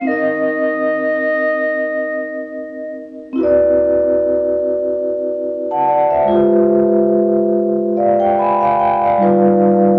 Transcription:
0.01 vibraphone C4 D#4
0.07 vibraphone A#4, flute D#5
0.11 vibraphone D#5
3.33 vibraphone C4 E4
3.38 vibraphone F#4 B4
3.43 vibraphone D5
5.71 vibraphone F#5 A5
5.88 vibraphone D5 F#5
6.10 vibraphone C5 E5
6.24 vibraphone G#3 F4
6.31 vibraphone G4 B4
7.97 vibraphone D5 F5
8.20 vibraphone G5
8.39 vibraphone G#5 B5
8.60 vibraphone F5 G#5
8.80 vibraphone G5
9.04 vibraphone D5 F5
9.18 vibraphone G3 D#4 F4
9.22 vibraphone B4

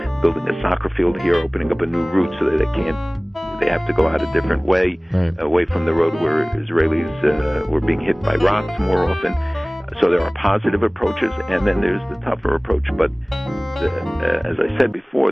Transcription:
0.04 upright bass C2, tenor saxophone D4
0.32 upright bass C3
0.50 grand piano A3 D4 G4 D5
0.60 upright bass A1
1.06 grand piano G3 C4 F4 A#4
1.16 upright bass C2, tenor saxophone F4
1.34 tenor saxophone G4
1.63 grand piano A#2 A3 D4 G4 C5
1.73 upright bass A#1
1.92 tenor saxophone C4
2.01 upright bass F2
2.19 grand piano G3 C4 F4 A4, tenor saxophone D4
2.30 upright bass D2
2.58 upright bass A#1, tenor saxophone D4
2.75 grand piano F3 G3 C#4 E4, tenor saxophone C#4
2.88 upright bass A1
3.15 upright bass G1
3.32 tenor saxophone E4, muted upright bass stroke
3.42 upright bass F1
3.62 tenor saxophone F4
3.70 upright bass A1
3.98 upright bass D2, grand piano D3 G3 C4 E4, tenor saxophone F4
4.18 tenor saxophone E4
4.27 upright bass C2
4.43 grand piano D3 G3 C4 E4
4.55 upright bass D2
4.83 upright bass E2
5.12 upright bass F2
5.40 upright bass D#2
5.68 upright bass F2, tenor saxophone C4
5.97 upright bass A2
6.12 grand piano E3 A3 D4 G4, tenor saxophone D#4
6.24 upright bass A#2, tenor saxophone F4
6.52 upright bass A2
6.79 upright bass F2, tenor saxophone D4
6.97 grand piano E3 A3 D4 G4
7.08 upright bass C2
7.26 grand piano E3 A3 D4 G4, tenor saxophone F4
7.37 upright bass B1, tenor saxophone A4
7.65 upright bass A1
7.82 grand piano F#3 B3 E4 G#4
7.92 upright bass E1
8.21 upright bass G#1, tenor saxophone C#4
8.40 tenor saxophone B3
8.49 upright bass A1, grand piano E3 A3 D4 G4, tenor saxophone C4
8.68 tenor saxophone F4
8.78 upright bass C2, tenor saxophone A4
8.96 tenor saxophone F#4
9.06 upright bass E2, tenor saxophone G4
9.23 tenor saxophone F4, muted upright bass stroke
9.33 upright bass D2, tenor saxophone E4
9.54 tenor saxophone D4
9.62 upright bass C2, tenor saxophone E4
9.82 tenor saxophone G3
9.90 upright bass E2
9.95 tenor saxophone A#3
10.08 tenor saxophone D4
10.18 upright bass D2, tenor saxophone E4
10.47 upright bass A2
10.64 grand piano F2 E3 A3 D4 G4
10.75 upright bass F2
11.02 upright bass E2, tenor saxophone D4
11.20 tenor saxophone C4
11.31 upright bass D2
11.50 tenor saxophone D4
11.59 upright bass A1, tenor saxophone C4
11.75 grand piano F3 A#3 D#4 G4, tenor saxophone A#3
11.86 upright bass C2
12.14 upright bass A#1
12.43 upright bass B1
12.71 upright bass C#2
12.88 grand piano D#3 G#3 C#4 F4
13.00 upright bass A#1
13.28 upright bass C2, tenor saxophone C#4
13.45 grand piano D#3 G#3 C#4 F4, tenor saxophone C4
13.57 upright bass C#2
13.76 tenor saxophone C#4
13.85 upright bass F2, tenor saxophone C4
14.01 grand piano D#3 G#3 C#4 F4, tenor saxophone A#3
14.14 upright bass D#2
14.42 upright bass A#2
14.51 upright bass F#2
14.58 grand piano A#3 D#4 G#4 C5
14.69 upright bass G#2

